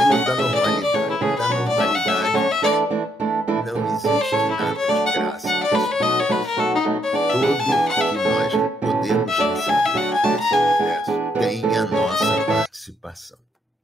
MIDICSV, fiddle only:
0, 0, Header, 1, 2, 480
1, 0, Start_track
1, 0, Key_signature, 3, "major"
1, 0, Tempo, 281294
1, 655, Time_signature, 4, 2, 24, 8
1, 21598, End_track
2, 0, Start_track
2, 0, Title_t, "Fiddle"
2, 0, Program_c, 0, 110
2, 0, Note_on_c, 0, 80, 103
2, 202, Note_on_c, 0, 78, 89
2, 227, Note_off_c, 0, 80, 0
2, 455, Note_on_c, 0, 75, 94
2, 481, Note_off_c, 0, 78, 0
2, 667, Note_on_c, 0, 76, 105
2, 693, Note_off_c, 0, 75, 0
2, 917, Note_off_c, 0, 76, 0
2, 927, Note_on_c, 0, 74, 100
2, 1108, Note_on_c, 0, 75, 90
2, 1133, Note_off_c, 0, 74, 0
2, 1401, Note_off_c, 0, 75, 0
2, 1411, Note_on_c, 0, 74, 87
2, 1610, Note_on_c, 0, 73, 81
2, 1636, Note_off_c, 0, 74, 0
2, 1872, Note_off_c, 0, 73, 0
2, 1882, Note_on_c, 0, 64, 48
2, 2090, Note_on_c, 0, 68, 77
2, 2116, Note_off_c, 0, 64, 0
2, 2350, Note_off_c, 0, 68, 0
2, 2360, Note_on_c, 0, 71, 84
2, 2589, Note_on_c, 0, 73, 84
2, 2615, Note_off_c, 0, 71, 0
2, 2850, Note_off_c, 0, 73, 0
2, 2860, Note_on_c, 0, 74, 88
2, 3082, Note_on_c, 0, 76, 90
2, 3107, Note_off_c, 0, 74, 0
2, 3328, Note_on_c, 0, 78, 105
2, 3354, Note_off_c, 0, 76, 0
2, 3554, Note_on_c, 0, 76, 91
2, 3579, Note_off_c, 0, 78, 0
2, 3801, Note_off_c, 0, 76, 0
2, 3811, Note_on_c, 0, 69, 79
2, 4014, Note_on_c, 0, 73, 84
2, 4039, Note_off_c, 0, 69, 0
2, 4295, Note_on_c, 0, 76, 105
2, 4320, Note_off_c, 0, 73, 0
2, 4485, Note_off_c, 0, 76, 0
2, 4502, Note_on_c, 0, 74, 95
2, 4675, Note_off_c, 0, 74, 0
2, 6923, Note_on_c, 0, 74, 78
2, 7179, Note_on_c, 0, 72, 84
2, 7204, Note_off_c, 0, 74, 0
2, 7398, Note_on_c, 0, 73, 91
2, 7424, Note_off_c, 0, 72, 0
2, 7678, Note_off_c, 0, 73, 0
2, 7693, Note_on_c, 0, 64, 46
2, 7891, Note_on_c, 0, 69, 73
2, 7917, Note_off_c, 0, 64, 0
2, 8125, Note_off_c, 0, 69, 0
2, 8135, Note_on_c, 0, 73, 90
2, 8353, Note_on_c, 0, 74, 79
2, 8379, Note_off_c, 0, 73, 0
2, 8625, Note_off_c, 0, 74, 0
2, 8635, Note_on_c, 0, 78, 98
2, 8743, Note_off_c, 0, 78, 0
2, 9335, Note_on_c, 0, 78, 81
2, 9588, Note_off_c, 0, 78, 0
2, 9605, Note_on_c, 0, 74, 94
2, 9811, Note_on_c, 0, 71, 79
2, 9837, Note_off_c, 0, 74, 0
2, 10093, Note_on_c, 0, 73, 95
2, 10119, Note_off_c, 0, 71, 0
2, 10282, Note_on_c, 0, 75, 92
2, 10308, Note_off_c, 0, 73, 0
2, 10576, Note_on_c, 0, 73, 89
2, 10601, Note_off_c, 0, 75, 0
2, 10779, Note_on_c, 0, 71, 78
2, 10805, Note_off_c, 0, 73, 0
2, 11014, Note_off_c, 0, 71, 0
2, 11024, Note_on_c, 0, 70, 82
2, 11254, Note_on_c, 0, 69, 74
2, 11279, Note_off_c, 0, 70, 0
2, 11511, Note_off_c, 0, 69, 0
2, 11521, Note_on_c, 0, 63, 90
2, 11628, Note_off_c, 0, 63, 0
2, 12008, Note_on_c, 0, 73, 84
2, 12205, Note_on_c, 0, 74, 87
2, 12230, Note_off_c, 0, 73, 0
2, 12457, Note_on_c, 0, 76, 80
2, 12483, Note_off_c, 0, 74, 0
2, 12673, Note_on_c, 0, 78, 84
2, 12699, Note_off_c, 0, 76, 0
2, 12969, Note_on_c, 0, 81, 106
2, 12995, Note_off_c, 0, 78, 0
2, 13170, Note_on_c, 0, 80, 93
2, 13195, Note_off_c, 0, 81, 0
2, 13436, Note_off_c, 0, 80, 0
2, 13447, Note_on_c, 0, 78, 99
2, 13666, Note_on_c, 0, 76, 88
2, 13691, Note_off_c, 0, 78, 0
2, 13915, Note_off_c, 0, 76, 0
2, 13925, Note_on_c, 0, 73, 88
2, 14537, Note_off_c, 0, 73, 0
2, 15836, Note_on_c, 0, 76, 96
2, 16053, Note_on_c, 0, 74, 82
2, 16079, Note_off_c, 0, 76, 0
2, 16312, Note_off_c, 0, 74, 0
2, 16322, Note_on_c, 0, 76, 91
2, 16537, Note_on_c, 0, 80, 100
2, 16562, Note_off_c, 0, 76, 0
2, 16817, Note_on_c, 0, 76, 91
2, 16843, Note_off_c, 0, 80, 0
2, 17017, Note_on_c, 0, 78, 89
2, 17043, Note_off_c, 0, 76, 0
2, 17277, Note_off_c, 0, 78, 0
2, 17287, Note_on_c, 0, 80, 90
2, 17473, Note_on_c, 0, 81, 82
2, 17499, Note_off_c, 0, 80, 0
2, 17727, Note_off_c, 0, 81, 0
2, 17737, Note_on_c, 0, 82, 110
2, 17973, Note_on_c, 0, 80, 92
2, 17999, Note_off_c, 0, 82, 0
2, 18729, Note_off_c, 0, 80, 0
2, 20369, Note_on_c, 0, 73, 79
2, 20627, Note_off_c, 0, 73, 0
2, 20643, Note_on_c, 0, 75, 92
2, 20860, Note_on_c, 0, 76, 101
2, 20886, Note_off_c, 0, 75, 0
2, 21124, Note_off_c, 0, 76, 0
2, 21134, Note_on_c, 0, 73, 53
2, 21338, Note_on_c, 0, 76, 91
2, 21363, Note_off_c, 0, 73, 0
2, 21598, Note_off_c, 0, 76, 0
2, 21598, End_track
0, 0, End_of_file